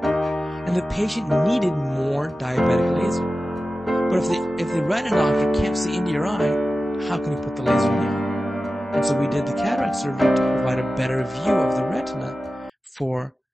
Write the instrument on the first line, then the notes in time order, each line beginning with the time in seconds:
felt piano
0.02 D#2 D#3 A#3 D#4 G4 D#5
1.29 A#3 D#4 G4 D#5
2.56 F1 F2 A3 C4 F4 C5
3.86 A3 C4 F4 C5
4.30 A5
4.70 C5
5.11 D2 D3 A3 D4 F#4 D5
6.39 A3 D4 F#4 D5
7.66 G1 G2 A#3 D4 G4 D5
8.93 A#3 D4 G4 D5
9.36 D5
9.57 F5
9.78 G5
10.19 C2 C3 C4 D#4 G4 D5
11.45 C4 D#4 G4 D5